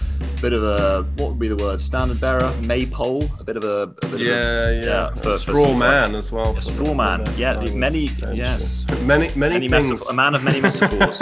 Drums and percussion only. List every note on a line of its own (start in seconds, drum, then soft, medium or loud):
0.21 snare soft
0.37 closed hi-hat medium
0.78 snare loud
0.78 closed hi-hat medium
1.18 closed hi-hat medium
1.59 closed hi-hat medium
1.99 kick medium
1.99 open hi-hat medium
2.40 snare loud
2.40 closed hi-hat medium
2.63 closed hi-hat soft
2.80 closed hi-hat medium
3.04 closed hi-hat soft
3.21 kick medium
3.21 closed hi-hat medium
3.62 closed hi-hat medium
4.02 snare loud
4.02 closed hi-hat medium
4.26 snare soft
4.42 closed hi-hat medium
4.66 kick medium
4.83 closed hi-hat medium
5.23 snare soft
5.23 closed hi-hat medium
5.47 snare soft
5.64 snare loud
5.64 closed hi-hat medium
5.88 snare soft
6.04 closed hi-hat medium
6.45 kick medium
6.45 closed hi-hat medium
6.69 snare soft
6.85 closed hi-hat medium
7.26 snare loud
7.26 closed hi-hat medium
7.66 closed hi-hat medium
8.07 closed hi-hat medium
8.48 kick medium
8.48 open hi-hat medium
8.88 snare loud
8.88 closed hi-hat medium
9.12 closed hi-hat soft
9.29 closed hi-hat medium
9.52 closed hi-hat soft
9.69 kick medium
9.69 closed hi-hat medium
10.10 closed hi-hat medium
10.50 snare loud
10.50 closed hi-hat medium
10.74 snare medium
10.91 closed hi-hat medium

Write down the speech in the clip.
a bit of a what would be the word standard bearer, maypole, a bit of a, a bit of Yeah, a, yeah. yeah, for- for straw some- man as well. for straw man. Yeah, many- yes. many, many, many things. metaphor, a man of many metaphors.